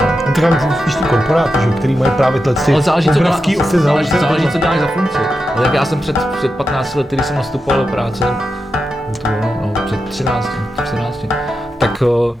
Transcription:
Already playing: kora G2 E4 D5 E5 F#5
0.00 kora B3 C5, calabash thump, calabash click
0.09 kora B4
0.17 kora C5, calabash click
0.26 kora B4
0.35 kora A4
0.44 kora G4
0.52 kora D3 F#4, calabash thump, calabash click
0.61 kora E4
0.70 kora F#4
0.77 kora G4, calabash click
0.87 kora F#4
0.96 kora E4
1.03 kora D3 F#4, calabash thump, calabash click
1.13 kora G4
1.20 kora F#4, calabash click
1.29 kora E4
1.37 kora F#4
1.46 kora G4
1.54 kora G2 G5, calabash thump, calabash click
1.63 calabash click
1.71 kora A4
1.97 calabash click
2.05 kora B3, calabash thump, calabash click
2.22 kora G4, calabash click
2.56 kora D3, calabash thump, calabash click
2.75 kora A4
2.83 calabash click
3.08 kora D3, calabash thump, calabash click
3.26 kora E4, calabash click
3.60 kora G2, calabash thump, calabash click
3.78 kora D5
3.86 kora E5, calabash click
3.96 kora F#5
4.03 kora E5, calabash click
4.11 kora B3 F#5, calabash thump, calabash click
4.20 kora G5, calabash click
4.28 kora D5, calabash click
4.38 kora E5
4.45 kora F#5, calabash click
4.55 kora E5
4.62 kora D3 D5, calabash thump, calabash click
4.71 kora C5
4.79 kora B4, calabash click
4.88 kora A4
4.98 kora G4
5.05 kora A4
5.14 kora D3 G4, calabash thump
5.24 kora F#4
5.30 kora G4, calabash click
5.40 kora F#4
5.48 kora E4, calabash click
5.57 kora D4
5.65 kora G2 G5, calabash thump, calabash click
5.74 calabash click
5.82 kora A4
6.08 calabash click
6.15 kora B3, calabash thump, calabash click
6.33 kora G4, calabash click
6.67 kora D3, calabash thump, calabash click
6.85 kora A4
6.93 calabash click
7.19 kora D3, calabash thump, calabash click
7.36 kora E4, calabash click
7.70 kora G2 G5, calabash thump, calabash click
7.79 calabash click
7.88 kora A4
8.14 calabash click
8.22 kora B3, calabash thump, calabash click
8.39 kora G4, calabash click
8.74 kora D3, calabash thump, calabash click
8.91 kora A4
8.99 calabash click
9.25 kora D3, calabash thump, calabash click
9.42 kora E4, calabash click
9.75 kora G2 G5, calabash thump, calabash click
9.85 calabash click
9.93 kora A4
10.18 calabash click
10.27 kora B3, calabash thump, calabash click
10.44 kora G4, calabash click
10.78 kora D3, calabash thump, calabash click
10.96 kora A4
11.05 calabash click
11.31 kora D3, calabash thump, calabash click
11.48 kora E4, calabash click
11.82 kora G2 G5, calabash thump, calabash click

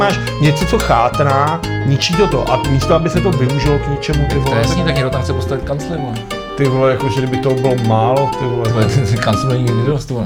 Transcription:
0.10 upright bass A#1, nylon-string guitar A#3, mandolin G#4
0.27 nylon-string guitar G#4 A#4 C#5, mandolin C5
0.43 nylon-string guitar G#4 A#4 C#5, mandolin A#4
0.60 upright bass A#1, nylon-string guitar F3, mandolin C#5
0.78 nylon-string guitar G#4 A#4 C#5, mandolin F5
0.95 nylon-string guitar G#4 A#4 C#5
1.12 upright bass G#1, nylon-string guitar G#3, mandolin D#5
1.29 nylon-string guitar G#4 C5 D#5, mandolin C5
1.46 nylon-string guitar G#4 C5 D#5, mandolin A#4
1.63 upright bass G#1, nylon-string guitar D#3, mandolin G#4
1.80 nylon-string guitar G#4 C5 D#5
1.97 nylon-string guitar G#4 C5 D#5
2.13 upright bass F1, nylon-string guitar F3, mandolin A4
2.30 nylon-string guitar D#4 F4 A4, mandolin C5
2.47 nylon-string guitar D#4 F4 A4, mandolin A#4
2.63 upright bass F1, nylon-string guitar C3, mandolin C5
2.81 nylon-string guitar D#4 F4 A4, mandolin D#5
2.96 nylon-string guitar D#4 F4 A4
3.13 upright bass A#1, nylon-string guitar A#3, mandolin C#5
3.29 nylon-string guitar G#4 A#4 C#5, mandolin C5
3.46 nylon-string guitar G#4 A#4 C#5, mandolin A#4
3.62 upright bass A#1, nylon-string guitar F3, mandolin G#4
3.79 nylon-string guitar G#4 A#4 C#5
3.95 nylon-string guitar G#4 A#4 C#5
4.11 upright bass C2, nylon-string guitar C4, mandolin G4
4.28 nylon-string guitar F4 A#4 C5, mandolin C5
4.45 nylon-string guitar F4 A#4 C5, mandolin A#4
4.61 upright bass C2, nylon-string guitar C4, mandolin C5
4.78 nylon-string guitar A#4 C5 E5
4.94 nylon-string guitar A#4 C5 E5, mandolin C#5
5.12 upright bass F2, nylon-string guitar F3, mandolin C5
5.28 nylon-string guitar F4 G4 G#4
5.46 nylon-string guitar F4 G4 G#4
5.62 upright bass D2, nylon-string guitar D3
5.79 nylon-string guitar C4 D4 F#4 D5
5.96 nylon-string guitar C4 D4 F#4 F#5
6.13 nylon-string guitar G3, mandolin D5
6.31 nylon-string guitar D4 G4 A#4, mandolin D5
6.48 nylon-string guitar D4 G4 A#4
6.65 nylon-string guitar D3, mandolin C5
6.82 nylon-string guitar D4 G4 A#4
6.99 nylon-string guitar D4 G4 A#4, mandolin A#4
7.16 nylon-string guitar C3, mandolin G4
7.26 mandolin G4
7.32 nylon-string guitar C4 D#4 G4, mandolin G4
7.43 mandolin G4
7.48 nylon-string guitar C4 D#4 G4, mandolin G4
7.57 mandolin G4
7.64 nylon-string guitar G3, mandolin G4
7.70 mandolin G4
7.78 nylon-string guitar C4, mandolin G4
7.82 nylon-string guitar D#4 G4, mandolin G4
8.00 nylon-string guitar C4 D#4 G4
8.15 nylon-string guitar G3, mandolin A4
8.31 nylon-string guitar F4 G4 B4, mandolin B4
8.48 nylon-string guitar F4 G4 B4
8.65 nylon-string guitar D3, mandolin D5
8.82 nylon-string guitar F4 G4 B4, mandolin F5
9.00 nylon-string guitar F4 G4 B4
9.16 nylon-string guitar C3, mandolin D#5
9.33 nylon-string guitar C4 D4 D#4, mandolin D#5
9.49 nylon-string guitar C4 D4 D#4, mandolin D5
9.67 nylon-string guitar G3, mandolin C5
9.83 nylon-string guitar C4 D4 D#4

